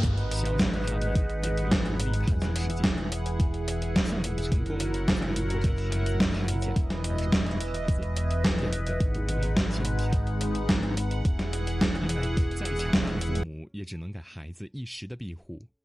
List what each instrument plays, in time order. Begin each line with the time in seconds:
0.03 detuned saw bass G#1, analog synth pad G#3 D#4 B4 F#5, kick, closed hi-hat
0.17 closed hi-hat
0.31 closed hi-hat
0.45 closed hi-hat
0.59 kick, snare, closed hi-hat
0.74 closed hi-hat
0.87 closed hi-hat
1.01 closed hi-hat
1.15 kick, closed hi-hat
1.30 closed hi-hat
1.44 closed hi-hat
1.58 closed hi-hat
1.72 kick, snare, closed hi-hat
1.86 closed hi-hat
2.00 closed hi-hat
2.14 closed hi-hat
2.28 detuned saw bass E1, analog synth pad E3 E4 G#4, kick, closed hi-hat
2.42 snare, closed hi-hat
2.56 closed hi-hat
2.70 closed hi-hat
2.84 kick, snare, closed hi-hat
2.98 closed hi-hat
3.12 closed hi-hat
3.26 closed hi-hat
3.40 kick, closed hi-hat
3.54 closed hi-hat
3.68 closed hi-hat
3.82 closed hi-hat
3.96 kick, snare, closed hi-hat
4.10 closed hi-hat
4.24 closed hi-hat
4.38 closed hi-hat
4.52 detuned saw bass F#1, analog synth pad F#3 A#4 F#5, kick, closed hi-hat
4.66 closed hi-hat
4.80 closed hi-hat
4.94 closed hi-hat
5.08 kick, snare, closed hi-hat
5.22 closed hi-hat
5.36 closed hi-hat
5.50 closed hi-hat
5.64 kick, closed hi-hat
5.78 closed hi-hat
5.92 closed hi-hat
6.06 closed hi-hat
6.20 kick, snare, closed hi-hat
6.34 closed hi-hat
6.48 closed hi-hat
6.62 closed hi-hat
6.76 detuned saw bass E1, analog synth pad E3 B4 D#5, kick, closed hi-hat
6.90 snare, closed hi-hat
7.04 closed hi-hat
7.18 closed hi-hat
7.32 kick, snare, closed hi-hat
7.46 closed hi-hat
7.60 closed hi-hat
7.74 closed hi-hat
7.88 kick, closed hi-hat
8.03 closed hi-hat
8.17 closed hi-hat
8.31 closed hi-hat
8.45 kick, snare, closed hi-hat
8.59 closed hi-hat
8.73 closed hi-hat
8.87 closed hi-hat
9.01 detuned saw bass G#1, analog synth pad G#3 D#4 F#5, kick, closed hi-hat
9.15 closed hi-hat
9.29 closed hi-hat
9.43 closed hi-hat
9.57 kick, snare, closed hi-hat
9.71 closed hi-hat
9.85 closed hi-hat
9.99 closed hi-hat
10.13 kick, closed hi-hat
10.27 closed hi-hat
10.41 closed hi-hat
10.55 closed hi-hat
10.69 kick, snare, closed hi-hat
10.83 closed hi-hat
10.97 closed hi-hat
11.11 closed hi-hat
11.25 detuned saw bass E1, analog synth pad E3 E4 G#4, kick, closed hi-hat
11.39 snare, closed hi-hat
11.53 closed hi-hat
11.67 closed hi-hat
11.81 kick, snare, closed hi-hat
11.95 closed hi-hat
12.09 closed hi-hat
12.23 closed hi-hat
12.37 kick, closed hi-hat
12.51 closed hi-hat
12.65 closed hi-hat
12.79 closed hi-hat
12.93 kick, snare, closed hi-hat
13.07 closed hi-hat
13.21 closed hi-hat
13.35 closed hi-hat